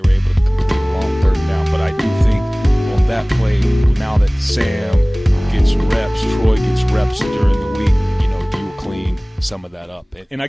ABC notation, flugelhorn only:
X:1
M:4/4
L:1/8
Q:"Swing 16ths" 1/4=92
K:F#m
V:1 name="Flugelhorn"
z A3 =G2 E2 | F2 z6 | z A3 F2 B2 | A6 z2 |]